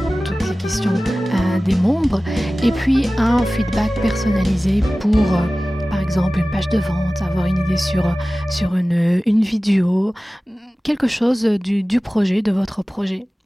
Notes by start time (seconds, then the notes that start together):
Already playing: E3 G3 D4 F#4
0.07 D2 F#4, kick
0.20 G4
0.32 A4
0.40 F#2 F#4, kick, snare, hi-hat pedal, ride
0.60 ride
0.64 G4
0.73 A2, kick, ride
0.84 snare
0.94 A4, snare
1.06 B2 G3 B3 C#4, kick, snare, hi-hat pedal, ride
1.26 ride
1.31 E4
1.37 G2, kick, ride
1.70 F#2, kick, snare, hi-hat pedal, ride
2.04 E2, kick, ride
2.25 E3 G3 D4 F#4
2.36 D2, kick, snare, hi-hat pedal, ride
2.58 E4, ride
2.70 C2, kick
2.95 G4
3.03 B1, kick, snare, hi-hat pedal, ride
3.09 A4
3.26 B4, ride
3.37 A1 A3 C#4 G4 B4, kick, ride
3.42 C#5
3.72 G1, kick, snare, hi-hat pedal, ride
3.96 A3 C#4 G4 B4, ride
4.08 B1, kick, ride
4.44 C#2, kick, snare, hi-hat pedal, ride
4.68 ride
4.81 D2 D3 A3 C4 F#4 D5, kick, snare
5.13 D2 D3 A3 C4 F#4 D5, kick, crash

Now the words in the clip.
toutes les questions euh, des membres et puis un feedback personnalisé pour euh, par exemple une page de vente, avoir une idée sur, sur une, une vidéo, quelque chose du, du projet, de votre projet.